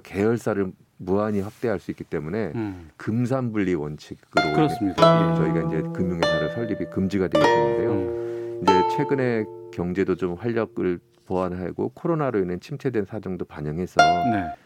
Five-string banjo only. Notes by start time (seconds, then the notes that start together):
Already playing: A4
4.37 F5
5.02 E5
6.23 D5
7.35 D5
7.44 A#4
8.67 A4
10.16 A#4
10.47 A4
10.99 A#4
11.29 A4
13.99 F5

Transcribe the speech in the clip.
계열사를 무한히 확대할 수 있기 때문에 음. 금산분리 원칙으로 그렇습니다. 예, 예. 저희가 이제 금융회사를 설립이 금지가 돼 있었는데요. 음. 이제 최근에 경제도 좀 활력을 보완하고 코로나로 인해 침체된 사정도 반영해서 네.